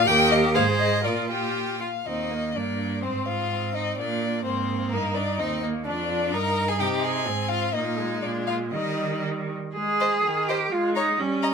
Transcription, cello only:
0.07 0.57 D#2 medium
0.56 1.07 G#2 medium
1.06 1.86 A#2 medium
2.07 2.57 D#2 soft
2.56 3.05 G2 soft
3.04 3.98 G#2 soft
3.99 4.45 A#2 soft
4.46 4.94 G#2 soft
4.93 5.41 G2 soft
5.40 5.89 D#2 soft
5.87 6.35 F2 medium
6.34 6.82 G2 medium
6.81 7.29 C3 medium
7.27 7.74 G#2 medium
7.74 8.22 A#2 soft
8.23 8.75 A#2 soft
8.74 9.55 D#3 medium
9.75 10.50 G#4 medium
10.49 10.74 G4 medium
10.72 10.96 F4 medium
10.96 11.21 D#4 medium
11.19 11.53 C#4 medium

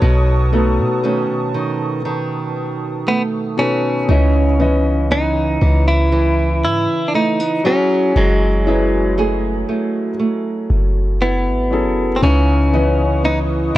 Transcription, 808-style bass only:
0.02 0.80 B1 loud
0.79 1.27 B2 loud
4.09 5.57 C#2 loud
5.62 6.65 C#2 loud
6.64 6.87 G#2 medium
8.16 9.64 F#1 loud
10.70 11.48 F#1 loud
11.47 11.86 G#1 loud
11.84 12.21 F#1 loud
12.23 13.71 C#2 loud

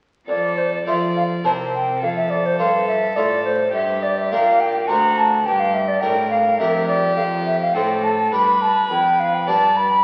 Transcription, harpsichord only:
0.28 0.83 F2 soft
0.87 1.41 F3 soft
0.87 1.29 F4 soft
0.87 1.29 A4 soft
0.87 1.29 C5 soft
1.44 1.98 C3 soft
1.44 1.98 E4 soft
1.44 1.98 A#4 soft
1.44 1.98 C5 soft
2.02 2.55 F2 soft
2.59 3.13 G2 soft
2.59 3.01 F4 soft
2.59 3.01 A4 soft
2.59 3.01 C5 soft
3.16 3.70 A2 soft
3.16 3.58 F4 soft
3.16 3.58 A4 soft
3.16 3.59 C5 soft
3.74 4.28 G2 soft
4.32 4.85 A#2 soft
4.32 4.73 D4 soft
4.32 4.73 G4 soft
4.32 4.74 A#4 soft
4.88 5.42 D2 soft
4.88 5.42 D4 soft
4.88 5.42 F#4 soft
4.88 5.42 C5 soft
5.45 5.98 G2 soft
6.02 6.55 A2 soft
6.02 6.43 D4 soft
6.02 6.44 G4 soft
6.02 6.44 A#4 soft
6.60 7.13 F2 soft
6.60 7.01 D4 soft
6.60 7.02 G4 soft
6.60 7.02 A#4 soft
7.17 7.70 F2 soft
7.75 8.28 A2 medium
7.75 8.17 D4 soft
7.75 8.17 A4 soft
7.75 8.17 C5 soft
8.32 8.86 G2 soft
8.32 8.86 D4 soft
8.32 8.86 G4 soft
8.32 8.87 B4 soft
8.90 9.44 F2 soft
9.48 10.02 G2 soft
9.48 9.89 D4 soft
9.48 9.89 G4 soft
9.48 9.90 B4 soft

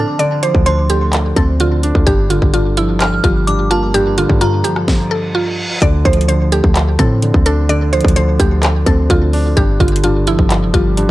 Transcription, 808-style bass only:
0.55 1.33 D2 loud
1.36 1.93 D2 loud
1.95 2.06 D2 loud
2.07 2.40 G1 loud
2.42 3.21 G1 loud
3.24 4.25 G1 loud
4.29 4.63 G2 loud
5.82 6.04 D2 loud
6.05 6.61 D2 loud
6.64 6.98 D2 loud
6.99 7.33 A2 loud
7.34 8.02 D2 loud
8.05 8.38 D2 loud
8.40 8.85 D2 loud
8.86 9.09 D2 loud
9.10 9.55 D2 loud
9.57 9.79 G1 loud
9.80 10.36 G1 loud
10.39 10.64 G1 loud
10.62 10.73 F1 loud
10.74 11.08 G1 loud

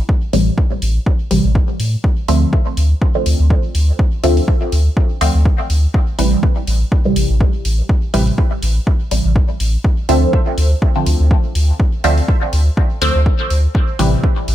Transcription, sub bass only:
0.33 0.50 A1 medium
0.82 0.99 A1 loud
1.31 1.40 A1 loud
1.44 1.59 A1 loud
1.80 1.96 A2 medium
2.28 2.45 D2 loud
2.77 2.94 D2 loud
3.26 3.35 D2 loud
3.39 3.54 D2 loud
3.75 3.91 D2 medium
4.23 4.40 D2 medium
4.72 4.89 D2 loud
5.21 5.30 D2 loud
5.35 5.49 D2 loud
5.70 5.87 D2 medium
6.19 6.35 A1 loud
6.67 6.84 A1 loud
7.16 7.25 A1 loud
7.30 7.45 A1 loud
7.65 7.82 A1 medium
8.14 8.30 A1 medium
8.62 8.79 A1 loud
9.11 9.20 A1 loud
9.25 9.40 A1 loud
9.60 9.77 A1 medium
10.09 10.26 D2 loud
10.58 10.74 D2 loud
11.06 11.15 D2 loud
11.20 11.35 D2 loud
11.55 11.72 D2 medium
12.04 12.21 D2 medium
12.53 12.70 D2 loud
13.02 13.10 D2 loud
13.15 13.30 D2 loud
13.50 13.67 D2 medium
13.99 14.16 A1 medium
14.48 14.55 A1 loud

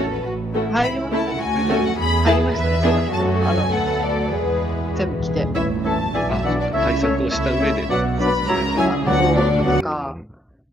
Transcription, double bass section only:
0.00 0.16 A1 medium
0.25 0.73 A1 medium
0.83 1.31 C#2 medium
1.40 1.88 D2 medium
1.98 2.45 E2 medium
2.55 3.03 E2 medium
3.13 3.68 F#2 medium
3.72 4.33 D2 medium
4.32 5.35 E2 medium
5.55 6.08 A1 medium
6.15 6.67 B1 medium
6.73 7.25 C#2 medium
7.32 7.83 C#2 medium
7.90 8.42 B1 medium
8.49 9.00 C#2 medium
9.07 9.58 D2 medium
9.65 9.80 D2 medium

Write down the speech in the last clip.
でも。入ります入れるんだ。入りましたね、その人は。うんあの、全部着て。うんうん、あ、そうか。対策をした上で。そうそうそうそう、はいはいはいあの、防護服とか、うん